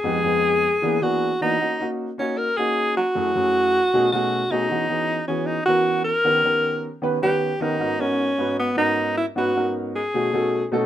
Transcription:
X:1
M:4/4
L:1/8
Q:1/4=155
K:G#m
V:1 name="Alto saxophone"
G4- G F2 D- | D2 z C A G2 F- | F4- F F2 D- | D3 C D F2 A- |
A4 z =G2 D- | D C3 B, D2 E | F2 z G4 z |]
V:2 name="Upright piano"
[=F,,_A,_C_E=G] [F,,A,CE_A]2 z [=E,^A,B,=D^G] [E,A,B,DG] z [E,A,B,D^F] | [A,CDF] [A,CDF] z [A,CDF] z [A,CDF]2 z | [F,,=A,CEG] [F,,A,CEG]2 z [B,,A,CDFG] [B,,A,CDFG] z [B,,A,CDFG] | [E,B,CFG] [E,B,CFG] z [E,B,CFG] z [E,B,CFA]2 z |
[D,B,C=GA] [D,B,CGA]2 z [D,B,CGB] [D,B,CGB] z [D,B,CGA] | [G,,B,CDFA] [G,,B,CDFA] z [G,,B,CDFB] z [G,,B,CDFA]2 z | [G,,B,CDFB] [G,,B,CDFA]2 z [B,,=A,CDFG] [B,,A,CDF=A] z [B,,A,CDFA] |]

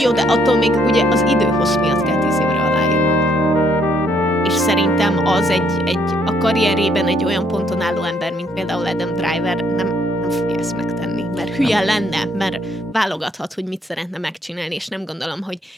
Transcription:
X:1
M:4/4
L:1/16
Q:1/4=55
K:Bb
V:1 name="Cornet"
B3 c3 d2 c6 B G | A2 c B B3 G A3 z c4 | B16 |]
V:2 name="Flugelhorn"
F8 E8 | D4 D2 z2 D4 C2 z2 | B16 |]
V:3 name="Trombone"
D8 C4 E4 | D4 D2 z2 C4 A,2 z2 | B,16 |]
V:4 name="French horn" clef=bass
B,4 G,2 F,2 G,2 G,6 | F,4 D,2 z2 F,4 A,2 z2 | D16 |]
V:5 name="Tuba" clef=bass
D,,8 E,,8 | F,,12- F,,2 z2 | B,,,16 |]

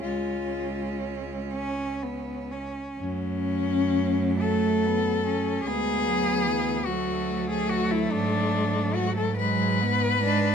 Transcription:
X:1
M:6/8
L:1/16
Q:3/8=48
K:F#m
V:1 name="Cello"
^E6 z6 | C6 A6 | G6 F3 G F E | D4 F A B6 |]
V:2 name="Cello"
G,6 C2 B,2 C2 | z6 A,2 B,2 C2 | B,6 A,6- | A,6 G,2 B,2 D2 |]
V:3 name="Cello" clef=bass
C8- C3 z | A,12 | G,2 F,2 E,2 F,6- | F,6 F,2 G,2 G,2 |]
V:4 name="Cello" clef=bass
C,,8- C,,3 z | F,,12 | D,,12 | G,,12 |]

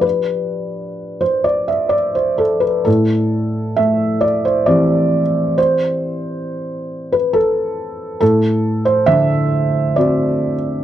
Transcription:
X:1
M:3/4
L:1/16
Q:1/4=66
K:C
V:1 name="Felt piano"
B4- B c d e d c A B | A4 e2 d c d4 | c6- c B A4 | A3 c e4 d4 |]
V:2 name="Felt piano"
[F,DG]12 | A,,4 A,4 [E,CG]4- | [E,CG]12 | A,,4 D,4 [C^F]4 |]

